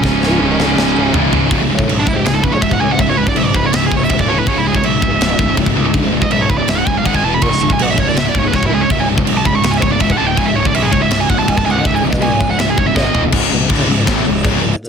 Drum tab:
CC |----------------|x---x---x---x---|x---x---x---x---|x---x---x---x---|
SD |o-o---o-o-------|--------o-------|--------o-------|--------o-------|
FT |------------o-o-|----------------|----------------|----------------|
BD |o---------------|o--o--o---o-oo--|o--o--o---o-oo--|o--o--o---o-oo--|

CC |x---x---x---x---|x---x---x---x---|x---x---x---x---|x---x---x---x---|
SD |--------o-------|--------o-------|--------o-------|--------o-------|
FT |----------------|----------------|----------------|----------------|
BD |o--o--o---o-oo--|o--o--o---o-oo--|o--o--o---o-oo--|o--o--o---o-oo--|

CC |x---x---x-------|x---x---x---x---|
SD |--------o---o---|--------o-------|
FT |--------------o-|----------------|
BD |o--o--o---o-o---|o---o---o---o---|